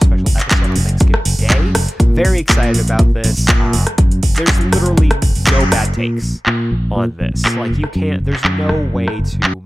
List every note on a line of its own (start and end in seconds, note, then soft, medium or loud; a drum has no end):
0.01 0.22 F#2 medium
0.01 kick loud
0.01 closed hi-hat medium
0.26 0.37 F#1 medium
0.26 kick medium
0.26 open hi-hat loud
0.39 muted fingered electric bass stroke soft
0.39 clap soft
0.39 closed hi-hat soft
0.51 0.77 F#2 medium
0.51 kick loud
0.51 clap loud
0.51 closed hi-hat medium
0.64 closed hi-hat soft
0.76 0.96 F#1 loud
0.76 open hi-hat medium
0.89 closed hi-hat soft
1.00 1.11 F#2 loud
1.00 kick loud
1.00 closed hi-hat medium
1.14 muted fingered electric bass stroke soft
1.14 cross-stick medium
1.25 1.36 F#1 medium
1.25 open hi-hat loud
1.38 1.48 F#1 medium
1.38 open hi-hat medium
1.50 1.76 F#2 medium
1.50 kick loud
1.50 clap loud
1.50 closed hi-hat medium
1.75 1.86 F#1 medium
1.75 cross-stick medium
1.75 open hi-hat loud
1.88 closed hi-hat soft
2.00 2.20 A#2 loud
2.00 kick loud
2.00 closed hi-hat medium
2.25 2.35 A#1 medium
2.25 kick medium
2.25 open hi-hat loud
2.38 muted fingered electric bass stroke soft
2.38 closed hi-hat medium
2.49 2.76 A#2 loud
2.49 kick loud
2.49 clap loud
2.49 closed hi-hat medium
2.63 closed hi-hat soft
2.74 2.95 A#1 medium
2.74 open hi-hat loud
2.88 closed hi-hat medium
2.99 3.10 A#2 loud
2.99 kick loud
2.99 closed hi-hat medium
3.24 3.35 A#1 loud
3.24 open hi-hat medium
3.37 3.47 A#1 medium
3.37 open hi-hat medium
3.49 3.75 A#2 medium
3.49 kick loud
3.49 clap loud
3.49 closed hi-hat medium
3.73 3.84 F#1 medium
3.73 open hi-hat loud
3.87 cross-stick medium
3.87 closed hi-hat medium
3.98 4.19 F#2 medium
3.98 kick loud
3.98 closed hi-hat medium
4.11 closed hi-hat soft
4.23 4.34 F#1 medium
4.23 kick medium
4.23 open hi-hat loud
4.36 muted fingered electric bass stroke soft
4.36 clap soft
4.36 closed hi-hat medium
4.48 4.74 F#2 medium
4.48 kick loud
4.48 clap loud
4.48 closed hi-hat medium
4.61 closed hi-hat soft
4.72 4.93 F#1 loud
4.72 cross-stick medium
4.72 open hi-hat loud
4.86 closed hi-hat medium
4.97 5.08 F#2 loud
4.97 kick loud
4.97 closed hi-hat medium
5.11 muted fingered electric bass stroke soft
5.11 cross-stick medium
5.11 closed hi-hat soft
5.22 5.33 F#1 loud
5.22 kick medium
5.22 open hi-hat medium
5.35 5.45 F#1 medium
5.35 open hi-hat medium
5.47 5.74 F#2 loud
5.47 kick loud
5.47 clap loud
5.47 closed hi-hat medium
5.60 closed hi-hat soft
5.72 5.92 F#1 loud
5.72 cross-stick medium
5.72 open hi-hat loud
5.85 closed hi-hat medium
5.97 6.17 A#2 medium
6.22 6.32 A#1 medium
6.35 muted fingered electric bass stroke soft
6.46 6.73 A#2 medium
6.46 clap loud
6.71 6.91 A#1 medium
6.96 7.07 A#2 medium
7.21 7.31 A#1 medium
7.34 7.43 A#1 medium
7.45 7.71 A#2 medium
7.45 clap loud
7.70 7.81 F#1 medium
7.83 cross-stick medium
7.95 8.15 F#2 medium
8.20 8.30 F#1 medium
8.33 muted fingered electric bass stroke soft
8.33 clap soft
8.44 8.70 F#2 medium
8.44 clap loud
8.69 8.89 F#1 medium
8.69 cross-stick medium
8.94 9.05 F#2 medium
9.07 muted fingered electric bass stroke soft
9.07 cross-stick medium
9.19 9.30 F#1 medium
9.32 9.41 F#1 medium
9.44 9.54 F#2 medium
9.44 clap loud